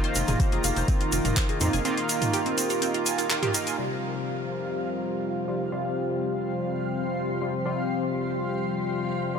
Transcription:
Already playing: analog polysynth D#3 A#3 F4, analog synth pad A#3 D#4 F4, ambient pad D#4 G4 F5 A#5
0.04 synth pluck C5, closed hi-hat
0.13 analog synth bass F1, synth pluck F4, ambient pad A#4, closed hi-hat, shaker
0.28 analog synth bass F1, synth pluck G#4, closed hi-hat, mid tom, shaker
0.40 synth pluck C5, kick, closed hi-hat, shaker
0.52 analog synth bass F1, synth pluck G#4, closed hi-hat
0.64 analog synth bass F1, synth pluck F5, closed hi-hat, shaker
0.76 analog synth bass F1, synth pluck C5, closed hi-hat, shaker
0.88 synth pluck C4, kick, closed hi-hat, shaker
1.01 synth pluck F4, closed hi-hat
1.12 analog synth bass F1, synth pluck F4, closed hi-hat, shaker
1.25 analog synth bass F1, synth pluck F4, closed hi-hat, mid tom, shaker
1.37 synth pluck C5, kick, clap, closed hi-hat, shaker
1.49 synth pluck G#4, closed hi-hat
1.61 analog synth bass F2, analog polysynth D#3 A#3 F4, synth pluck C4, closed hi-hat, mid tom, shaker
1.73 analog synth bass F1, synth pluck G#4, closed hi-hat, shaker
1.85 analog polysynth D#3 A#3 F4, synth pluck C4, analog synth pad G4, closed hi-hat, shaker
1.97 synth pluck F4, closed hi-hat
2.09 synth pluck F4, closed hi-hat, shaker
2.22 synth pluck F4, closed hi-hat, mid tom, shaker
2.33 synth pluck G4, closed hi-hat, shaker
2.46 synth pluck C4, closed hi-hat
2.58 synth pluck C4, closed hi-hat, shaker
2.70 synth pluck F4, closed hi-hat, shaker
2.82 synth pluck C4, closed hi-hat, shaker
2.94 synth pluck F4, closed hi-hat
3.06 synth pluck G#5, closed hi-hat, shaker
3.18 synth pluck F4, closed hi-hat, shaker
3.30 analog polysynth D#3 A#3 F4, synth pluck F4, clap, closed hi-hat, shaker
3.42 analog polysynth D#3 A#3 F4, synth pluck G4, closed hi-hat, mid tom
3.54 synth pluck D#4, closed hi-hat, shaker
3.67 synth pluck G#5, closed hi-hat, shaker
3.78 analog polysynth C3 G3 F4, analog synth pad F3 F4 G4 C5, ambient pad C4
4.07 ambient pad G4
4.95 ambient pad C6
5.48 analog polysynth C3 G3 F4
5.72 analog polysynth C3 G3 F4
7.41 analog polysynth C3 G3 F4
7.66 analog polysynth C3 G3 F4
9.35 analog polysynth C3 G3 F4

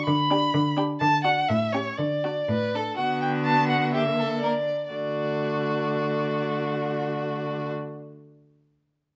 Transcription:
0.06 cello D3, violin B5
0.30 viola D4, violin G4
0.54 cello D3
0.77 viola D4, violin G4
1.00 cello D3, violin A5
1.24 viola D4, violin F#4 F#5
1.49 cello A2, violin E5
1.72 viola C#4, violin G4 C#5
1.97 cello D3, violin D5
2.24 viola D4, violin F#4
2.49 cello A2, violin B4
2.75 viola D4, violin A4
2.96 cello D3, viola B3, violin F#4 F#5
3.22 violin G5
3.45 violin A5
3.69 violin F#5
3.93 viola A#3, violin G4 E5
4.18 violin A4
4.40 viola A#3, violin A#4 D5
4.91 cello D3, viola A3, violin F#4 D5

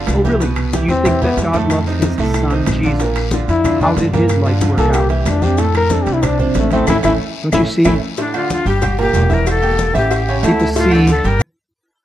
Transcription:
Already playing: grand piano D3 D4 F4
0.07 upright bass C2, high bongo, low bongo, high conga, high timbale, low timbale, short guiro, claves, maracas
0.24 grand piano E3 E4 G4, high conga, short guiro, maracas
0.40 grand piano B2 B3 B4, high bongo, high conga, high timbale, long guiro, maracas
0.56 high bongo, high conga, high timbale, claves, maracas
0.73 grand piano E3 E4 G4, high bongo, high conga, low timbale, short guiro, maracas
0.88 upright bass E2, trombone C4, high bongo, high conga, high timbale, short guiro, maracas
1.05 grand piano E3 E4 G4, high bongo, high conga, low conga, high timbale, long guiro, claves, maracas
1.21 grand piano E3 E4 G4, trombone B3, high bongo, high conga, low conga, maracas
1.37 upright bass F2, high bongo, low bongo, high timbale, low timbale, short guiro, maracas
1.53 grand piano A2 A3 A4, high conga, high timbale, short guiro, maracas
1.70 high bongo, high conga, high timbale, long guiro, claves, maracas
1.86 grand piano C3 C4 D#4, high bongo, high conga, maracas
2.02 grand piano C3 C4 D#4, high bongo, high conga, high timbale, low timbale, short guiro, maracas
2.18 upright bass C2, grand piano A2 A3 A4, high bongo, high conga, high timbale, short guiro, maracas
2.34 high bongo, high conga, high timbale, long guiro, claves, maracas
2.50 grand piano C3 C4 D#4, high bongo, high conga, high timbale, maracas
2.66 upright bass A#1, high bongo, low bongo, high conga, high timbale, low timbale, short guiro, claves, maracas
2.83 grand piano D3 D4 F4, high conga, short guiro, maracas
2.99 grand piano A#2 A#3 A#4, high bongo, high conga, high timbale, long guiro, maracas
3.16 high bongo, high conga, high timbale, claves, maracas
3.31 grand piano D3 D4 F4, high bongo, high conga, low timbale, short guiro, maracas
3.48 upright bass F2, trombone E4, high bongo, high conga, high timbale, short guiro, maracas
3.64 grand piano D3 D4 F4, high bongo, high conga, low conga, high timbale, long guiro, claves, maracas
3.81 grand piano D3 D4 F4, trombone D4, high bongo, high conga, low conga, maracas
3.96 upright bass G2, high bongo, low bongo, high conga, high timbale, low timbale, short guiro, maracas
4.13 grand piano A#2 A#3 A#4, high conga, high timbale, short guiro, maracas
4.29 high bongo, high conga, high timbale, long guiro, claves, maracas
4.45 grand piano D3 D4 F4, high bongo, high conga, maracas
4.61 grand piano D3 D4 F4, high bongo, high conga, high timbale, low timbale, short guiro, maracas
4.77 upright bass C2, grand piano A#2 A#3 A#4, trombone A4, high bongo, high conga, high timbale, short guiro, maracas
4.93 trombone G4, high bongo, high conga, high timbale, long guiro, claves, maracas
5.09 grand piano E3 E4 G4, trombone A#3, high bongo, high conga, high timbale, maracas
5.25 upright bass F2, trombone D4, high bongo, low bongo, high conga, high timbale, low timbale, short guiro, claves, maracas
5.42 grand piano C3 C4 D4, trombone G4, high conga, short guiro, maracas
5.58 grand piano A2 A3 A4, trombone A4, high bongo, high conga, high timbale, long guiro, maracas
5.74 trombone A#4, high bongo, high conga, high timbale, claves, maracas
5.90 grand piano C3 C4 D4, trombone A4, high bongo, high conga, low timbale, short guiro, maracas
6.03 upright bass C2, trombone G4, high bongo, high conga, short guiro, maracas
6.07 high timbale
6.13 trombone E4
6.22 grand piano C3 C4 D4, trombone D4, high bongo, high conga, low conga, high timbale, long guiro, claves, maracas
6.39 grand piano C3 C4 D4, trombone F3, high bongo, high conga, low conga, maracas
6.54 upright bass A1, trombone A3, high bongo, low bongo, high timbale, low timbale, short guiro, maracas
6.71 grand piano A2 A3 A4, trombone C4, high conga, high timbale, short guiro, maracas
6.87 upright bass A1, grand piano A3 C#4 E4, trombone E4, low bongo, high conga, high timbale, long guiro, claves, maracas
7.03 upright bass A1, grand piano A3 C#4 E4, trombone E4, low bongo, high conga, high timbale, long guiro, claves, maracas
7.52 upright bass A1, grand piano A3 C#4 E4, trombone E4, low bongo, high conga, high timbale, long guiro, claves, maracas
7.84 upright bass A1, grand piano A3 C#4 E4, trombone E4, low bongo, high conga, high timbale, long guiro, claves, maracas
8.17 grand piano A2 A3 A4, flute D4, cowbell, high conga, low agogo, long guiro, maracas
8.34 grand piano D3 D4 D5, flute F4, high conga, low agogo, claves, maracas
8.50 flute F4, cowbell, high conga, low timbale, short guiro, maracas
8.65 upright bass G1, grand piano G3 G4 G5, flute G4, cowbell, high conga, short guiro, maracas
8.82 cowbell, high conga, low conga, low agogo, long guiro, claves, maracas
8.98 grand piano A#2 A#3 A#4, flute G4, cowbell, high conga, maracas
9.13 upright bass E1, cowbell, high conga, low timbale, low agogo, short guiro, maracas
9.29 grand piano E3 E4 E5, high conga, short guiro, maracas
9.34 flute A#4
9.46 flute A4, cowbell, high conga, low agogo, long guiro, claves, maracas
9.62 grand piano A#3 G4 G5, high conga, low agogo, maracas
9.79 cowbell, high conga, low timbale, short guiro, maracas
9.94 upright bass A1, grand piano E3 E4 E5, flute G4, cowbell, high conga, low agogo, short guiro, maracas
10.11 flute G4, cowbell, high conga, low agogo, long guiro, claves, maracas
10.28 grand piano C#3 C#4 C#5, high conga, maracas
10.43 upright bass D2, grand piano A3 A4 A5, flute E4, cowbell, high conga, low timbale, low agogo, short guiro, claves, maracas
10.60 cowbell, short guiro, maracas
10.75 grand piano A2 A3 A4, flute F4, cowbell, high conga, low agogo, long guiro, maracas
10.91 grand piano D3 D4 D5, flute A4, high conga, low agogo, claves, maracas
11.07 flute A4, cowbell, high conga, low timbale, short guiro, maracas
11.23 upright bass G1, grand piano G3 G4 G5, cowbell, high conga, short guiro, maracas
11.27 flute A#4

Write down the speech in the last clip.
Oh, really? Do you think that God loves his son, Jesus? How did his life work out? Don't you see? People see